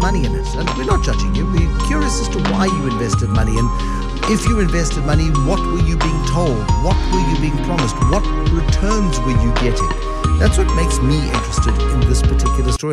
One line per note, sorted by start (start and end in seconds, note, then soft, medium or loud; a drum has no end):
0.00 0.87 G1 loud
0.00 3.32 A#2 medium
0.00 3.31 C#3 medium
0.00 3.32 G3 medium
0.00 3.31 C#4 medium
0.00 3.32 C#4 medium
0.00 3.31 G4 medium
0.00 3.31 A#4 medium
0.00 3.31 G5 medium
0.00 0.64 A#5 medium
0.00 closed hi-hat medium
0.24 closed hi-hat medium
0.46 closed hi-hat soft
0.54 closed hi-hat soft
0.61 closed hi-hat medium
0.68 0.90 C6 medium
0.68 clap loud
0.68 closed hi-hat medium
0.76 closed hi-hat medium
0.83 closed hi-hat medium
0.91 1.55 G1 loud
0.91 1.53 C#6 medium
0.91 kick medium
0.91 closed hi-hat medium
1.13 closed hi-hat medium
1.35 closed hi-hat medium
1.57 3.09 G1 loud
1.57 kick loud
1.57 closed hi-hat medium
1.80 2.65 C6 medium
1.80 closed hi-hat medium
2.02 closed hi-hat medium
2.24 closed hi-hat soft
2.31 closed hi-hat soft
2.39 closed hi-hat medium
2.46 clap loud
2.46 closed hi-hat medium
2.54 closed hi-hat medium
2.61 closed hi-hat medium
2.68 3.10 C#6 medium
2.68 closed hi-hat medium
2.91 closed hi-hat medium
3.13 3.34 G2 loud
3.13 3.34 D#6 medium
3.13 kick medium
3.13 closed hi-hat medium
3.35 4.42 F1 loud
3.35 6.87 G#2 medium
3.35 6.87 C3 medium
3.35 6.87 F3 medium
3.35 6.87 C4 medium
3.35 6.87 F4 medium
3.35 6.87 G#4 medium
3.35 6.87 F5 medium
3.35 kick loud
3.35 closed hi-hat medium
3.56 4.19 C6 medium
3.56 closed hi-hat medium
3.79 closed hi-hat medium
4.02 closed hi-hat soft
4.09 closed hi-hat soft
4.17 closed hi-hat medium
4.24 4.45 C#6 medium
4.24 clap loud
4.24 closed hi-hat medium
4.31 closed hi-hat medium
4.39 closed hi-hat medium
4.46 5.10 F1 loud
4.46 5.09 D#6 medium
4.46 kick loud
4.46 closed hi-hat medium
4.69 closed hi-hat medium
4.91 closed hi-hat medium
5.13 5.77 F1 loud
5.13 kick loud
5.13 closed hi-hat medium
5.35 5.98 C#6 medium
5.35 closed hi-hat medium
5.57 closed hi-hat medium
5.80 6.65 F1 loud
5.80 kick medium
5.80 closed hi-hat medium
6.02 6.64 C6 loud
6.02 clap loud
6.02 closed hi-hat medium
6.24 closed hi-hat medium
6.46 closed hi-hat medium
6.68 6.90 F1 loud
6.68 6.90 A#5 medium
6.68 kick medium
6.68 closed hi-hat medium
6.90 7.98 D#1 loud
6.90 10.43 C#3 medium
6.90 7.56 D#4 medium
6.90 10.43 D#4 medium
6.90 10.43 G4 medium
6.90 12.20 A#4 medium
6.90 8.67 C#5 medium
6.90 10.43 D#5 medium
6.90 10.43 G5 medium
6.90 kick loud
6.90 closed hi-hat medium
6.90 crash loud
7.12 7.79 C#4 medium
7.12 7.75 A#5 medium
7.12 closed hi-hat medium
7.35 8.01 D#3 medium
7.35 closed hi-hat medium
7.57 8.23 D#4 loud
7.79 9.13 C#4 medium
7.79 8.01 C6 medium
7.79 clap loud
7.79 closed hi-hat medium
8.02 8.44 D#1 loud
8.02 8.67 D#3 medium
8.02 8.64 C#6 medium
8.02 kick loud
8.13 cross-stick medium
8.24 9.57 D#4 medium
8.24 closed hi-hat medium
8.46 8.68 D#1 loud
8.46 kick loud
8.46 closed hi-hat medium
8.68 9.32 D#1 loud
8.68 9.34 D#3 medium
8.68 10.44 C4 medium
8.68 kick loud
8.68 closed hi-hat medium
8.91 9.76 C6 medium
8.91 closed hi-hat medium
9.13 closed hi-hat medium
9.35 10.20 D#1 loud
9.35 10.46 D#3 medium
9.35 kick loud
9.57 10.23 D#4 loud
9.57 clap loud
9.57 closed hi-hat medium
9.80 10.22 C#6 medium
9.91 cross-stick medium
10.02 closed hi-hat medium
10.24 10.46 D#2 loud
10.24 10.46 D#4 loud
10.24 10.45 D#6 medium
10.24 kick medium
10.24 closed hi-hat medium
10.46 11.53 A#1 loud
10.46 12.76 C#4 medium
10.46 11.11 G#4 loud
10.46 12.76 G#4 medium
10.46 12.76 A#4 medium
10.46 12.76 F5 medium
10.46 12.76 G#5 medium
10.46 kick loud
10.46 closed hi-hat medium
10.69 11.34 C#4 medium
10.69 11.31 C6 medium
10.69 closed hi-hat medium
10.91 11.56 A#3 medium
10.91 closed hi-hat medium
11.12 11.78 G#4 medium
11.35 12.68 C#4 medium
11.35 11.56 C#6 medium
11.35 clap loud
11.35 closed hi-hat medium
11.57 12.00 A#1 loud
11.57 12.23 A#3 medium
11.57 12.20 D#6 medium
11.57 kick loud
11.68 cross-stick medium
11.79 12.76 G#4 loud
11.79 closed hi-hat medium
12.02 12.23 A#1 loud
12.02 kick loud
12.02 closed hi-hat medium
12.24 12.76 A#1 loud
12.24 12.76 A#3 medium
12.24 12.76 C#5 medium
12.24 kick loud
12.24 closed hi-hat medium
12.46 12.76 C#6 medium
12.46 closed hi-hat medium
12.68 closed hi-hat medium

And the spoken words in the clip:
money in it. And we're not judging you. We're curious as to why you invested money. And if you invested money, what were you being told? What were you being promised? What returns were you getting? That's what makes me interested in this particular story,